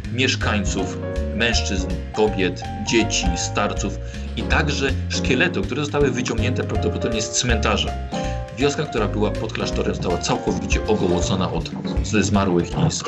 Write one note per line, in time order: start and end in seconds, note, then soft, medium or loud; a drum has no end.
0.04 0.40 G#2 medium
0.04 kick soft
0.04 ride medium
0.30 ride soft
0.41 0.78 F2 medium
0.41 1.04 F#4 medium
0.41 0.80 C5 medium
0.41 0.80 D#5 medium
0.41 kick soft
0.41 snare soft
0.41 hi-hat pedal soft
0.41 ride medium
0.66 1.13 D#3 medium
0.66 1.14 F#3 medium
0.66 1.14 A#3 medium
0.66 1.14 C4 medium
0.66 kick soft
0.78 1.15 F#2 medium
0.78 1.04 A#4 medium
0.78 1.50 C5 medium
0.78 0.84 F5 medium
0.78 kick soft
0.78 ride medium
1.03 1.51 F#4 medium
1.03 1.51 A#4 medium
1.03 1.37 C#5 loud
1.16 1.52 D2 medium
1.16 kick soft
1.16 hi-hat pedal medium
1.16 ride medium
1.38 1.52 D#5 medium
1.38 ride soft
1.52 1.89 D#2 medium
1.52 2.16 F5 medium
1.52 kick soft
1.52 ride medium
1.56 2.17 A#4 medium
1.56 2.17 C#5 medium
1.78 1.90 F3 medium
1.78 1.90 G3 medium
1.78 1.90 A#3 medium
1.78 1.90 C#4 medium
1.78 kick soft
1.90 2.13 C2 medium
1.90 kick soft
1.90 hi-hat pedal medium
1.90 ride medium
2.14 2.87 A#4 medium
2.14 2.49 G5 loud
2.14 muted upright bass stroke soft
2.14 ride soft
2.18 2.87 C#5 medium
2.27 2.63 A#1 medium
2.27 kick soft
2.27 ride medium
2.62 3.00 F1 medium
2.62 2.89 G5 medium
2.62 kick soft
2.62 hi-hat pedal soft
2.62 ride medium
2.87 3.01 A#5 medium
2.87 ride soft
2.99 3.38 G1 loud
2.99 3.26 F5 medium
2.99 kick soft
2.99 ride medium
3.04 3.26 A#4 medium
3.04 3.26 C#5 medium
3.23 3.59 G5 loud
3.23 kick medium
3.23 ride medium
3.27 3.65 A#4 medium
3.27 3.64 C#5 medium
3.39 3.75 G#1 medium
3.39 hi-hat pedal medium
3.61 5.07 F5 medium
3.65 5.10 A#4 medium
3.65 5.10 C#5 medium
3.77 4.13 A#1 medium
3.77 kick soft
3.77 ride medium
4.14 4.50 C#2 medium
4.14 kick soft
4.14 hi-hat pedal soft
4.14 ride medium
4.26 snare soft
4.38 4.87 F3 medium
4.38 4.87 G3 medium
4.38 4.87 A#3 medium
4.38 4.87 C#4 medium
4.38 snare soft
4.38 ride soft
4.51 4.87 D#2 medium
4.51 kick soft
4.51 ride medium
4.88 5.25 F2 medium
4.88 kick soft
4.88 hi-hat pedal medium
4.88 ride medium
5.13 5.60 F3 medium
5.13 5.61 G3 medium
5.13 5.61 A#3 medium
5.13 5.61 C#4 medium
5.13 ride soft
5.26 5.62 G2 medium
5.26 kick soft
5.26 ride medium
5.63 5.99 G#2 medium
5.63 kick soft
5.63 hi-hat pedal medium
5.63 ride medium
5.88 ride soft
6.00 6.36 A#2 medium
6.00 6.23 D3 medium
6.00 6.23 F3 medium
6.00 6.23 G#3 medium
6.00 6.23 C4 medium
6.00 kick soft
6.00 ride medium
6.38 6.74 G2 medium
6.38 6.60 D3 medium
6.38 6.60 F3 medium
6.38 6.60 G#3 medium
6.38 6.60 C4 medium
6.38 6.77 G#4 medium
6.38 7.10 C5 medium
6.38 6.76 D#5 medium
6.38 kick soft
6.38 hi-hat pedal medium
6.38 ride medium
6.62 ride soft
6.75 7.11 F2 medium
6.75 7.02 G#4 medium
6.75 7.00 D5 medium
6.75 7.00 F5 medium
6.75 kick soft
6.75 ride medium
7.01 7.72 F4 medium
7.01 7.51 G#4 medium
7.01 7.35 D5 loud
7.12 7.35 D#2 medium
7.12 kick soft
7.12 hi-hat pedal medium
7.12 ride medium
7.36 muted upright bass stroke soft
7.36 ride soft
7.49 7.85 D2 medium
7.49 8.21 G#4 medium
7.49 8.13 D5 medium
7.49 7.85 F5 medium
7.49 kick soft
7.49 ride medium
7.87 8.10 C2 medium
7.87 8.12 F5 medium
7.87 kick soft
7.87 hi-hat pedal medium
7.87 ride medium
8.11 8.23 D3 medium
8.11 8.23 F3 medium
8.11 8.23 G#3 medium
8.11 8.23 C4 medium
8.11 8.84 D5 medium
8.11 8.47 G5 loud
8.11 muted upright bass stroke soft
8.11 snare soft
8.11 ride soft
8.15 8.84 C5 medium
8.24 8.47 A#1 medium
8.24 kick soft
8.24 ride medium
8.48 muted upright bass stroke soft
8.48 ride soft
8.60 8.97 G1 medium
8.60 8.86 F5 loud
8.60 kick soft
8.60 hi-hat pedal medium
8.60 ride medium
8.85 8.98 F5 medium
8.85 ride soft
8.97 9.34 G#1 medium
8.97 9.61 F#4 medium
8.97 9.35 C5 medium
8.97 9.05 D#5 medium
8.97 kick soft
8.97 ride medium
9.24 9.35 C#5 medium
9.35 9.72 A#1 medium
9.35 9.42 C5 medium
9.35 kick soft
9.35 hi-hat pedal medium
9.35 ride medium
9.59 9.72 D#3 medium
9.59 9.72 F#3 medium
9.59 9.73 A#3 medium
9.59 9.72 C4 medium
9.59 10.32 F#4 medium
9.59 10.32 C5 medium
9.59 10.08 D#5 medium
9.59 ride soft
9.72 10.09 C2 medium
9.72 kick soft
9.72 ride medium
10.10 10.33 C#2 medium
10.10 10.36 F5 loud
10.10 kick soft
10.10 hi-hat pedal medium
10.10 ride medium
10.34 11.06 A#4 medium
10.34 11.06 C#5 medium
10.34 10.69 G5 medium
10.34 muted upright bass stroke soft
10.34 ride soft
10.47 10.82 D#2 medium
10.47 10.70 F3 medium
10.47 10.70 G3 medium
10.47 10.70 A#3 medium
10.47 10.71 C#4 medium
10.47 kick soft
10.47 ride medium
10.72 11.10 F4 medium
10.72 11.20 G4 medium
10.72 11.07 C5 medium
10.72 kick medium
10.72 ride medium
10.83 11.07 F2 medium
10.83 hi-hat pedal medium
10.98 snare soft
11.07 11.81 G#4 medium
11.07 11.57 D5 medium
11.07 muted upright bass stroke soft
11.07 snare soft
11.07 ride soft
11.11 11.81 F4 medium
11.22 11.57 A#2 medium
11.22 kick soft
11.22 ride medium
11.57 11.95 D3 medium
11.57 hi-hat pedal medium
11.72 high tom medium
11.84 11.96 D#2 medium
11.84 11.96 F3 medium
11.84 11.96 G3 medium
11.84 11.96 A#3 medium
11.84 11.96 C#4 medium
11.84 high tom medium
11.96 12.33 G2 medium
11.96 kick medium
11.96 crash medium
12.34 12.71 F2 medium
12.34 kick soft
12.34 hi-hat pedal medium
12.34 ride medium
12.59 12.72 A4 medium
12.59 ride soft
12.72 12.76 C#2 medium
12.72 kick soft
12.72 ride medium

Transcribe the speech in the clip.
mieszkańców, mężczyzn, kobiet, dzieci, starców i także szkieletów, które zostały wyciągnięte prawdopodobnie z cmentarza. Wioska, która była pod klasztorem, została całkowicie ogołocona od zmarłych i